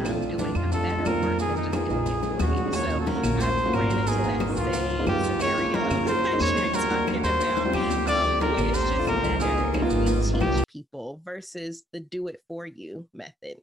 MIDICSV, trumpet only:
0, 0, Header, 1, 2, 480
1, 0, Start_track
1, 0, Tempo, 334262
1, 78, Time_signature, 4, 2, 24, 8
1, 15278, End_track
2, 0, Start_track
2, 0, Title_t, "Trumpet"
2, 0, Program_c, 0, 56
2, 566, Note_on_c, 0, 62, 73
2, 809, Note_on_c, 0, 65, 76
2, 830, Note_off_c, 0, 62, 0
2, 1044, Note_off_c, 0, 65, 0
2, 1056, Note_on_c, 0, 69, 89
2, 1534, Note_on_c, 0, 70, 92
2, 1555, Note_off_c, 0, 69, 0
2, 2008, Note_off_c, 0, 70, 0
2, 2019, Note_on_c, 0, 68, 93
2, 2234, Note_off_c, 0, 68, 0
2, 2251, Note_on_c, 0, 63, 79
2, 2491, Note_on_c, 0, 68, 78
2, 2513, Note_off_c, 0, 63, 0
2, 3448, Note_off_c, 0, 68, 0
2, 3473, Note_on_c, 0, 66, 78
2, 3943, Note_on_c, 0, 73, 88
2, 3965, Note_off_c, 0, 66, 0
2, 4306, Note_off_c, 0, 73, 0
2, 4314, Note_on_c, 0, 69, 60
2, 4426, Note_on_c, 0, 70, 77
2, 4448, Note_off_c, 0, 69, 0
2, 4895, Note_off_c, 0, 70, 0
2, 4904, Note_on_c, 0, 72, 97
2, 5372, Note_on_c, 0, 70, 90
2, 5394, Note_off_c, 0, 72, 0
2, 5861, Note_on_c, 0, 68, 91
2, 5883, Note_off_c, 0, 70, 0
2, 6332, Note_off_c, 0, 68, 0
2, 6578, Note_on_c, 0, 65, 86
2, 7240, Note_off_c, 0, 65, 0
2, 7299, Note_on_c, 0, 67, 90
2, 7737, Note_off_c, 0, 67, 0
2, 7778, Note_on_c, 0, 73, 105
2, 8254, Note_on_c, 0, 70, 96
2, 8275, Note_off_c, 0, 73, 0
2, 8723, Note_off_c, 0, 70, 0
2, 8732, Note_on_c, 0, 72, 97
2, 9173, Note_off_c, 0, 72, 0
2, 9210, Note_on_c, 0, 73, 108
2, 9692, Note_on_c, 0, 70, 105
2, 9713, Note_off_c, 0, 73, 0
2, 10166, Note_off_c, 0, 70, 0
2, 10393, Note_on_c, 0, 72, 98
2, 11065, Note_off_c, 0, 72, 0
2, 11123, Note_on_c, 0, 67, 90
2, 11567, Note_off_c, 0, 67, 0
2, 11598, Note_on_c, 0, 74, 110
2, 12045, Note_off_c, 0, 74, 0
2, 12078, Note_on_c, 0, 70, 93
2, 12554, Note_on_c, 0, 72, 94
2, 12576, Note_off_c, 0, 70, 0
2, 13024, Note_off_c, 0, 72, 0
2, 13033, Note_on_c, 0, 70, 99
2, 13481, Note_off_c, 0, 70, 0
2, 13509, Note_on_c, 0, 68, 91
2, 13958, Note_off_c, 0, 68, 0
2, 14943, Note_on_c, 0, 67, 88
2, 15278, Note_off_c, 0, 67, 0
2, 15278, End_track
0, 0, End_of_file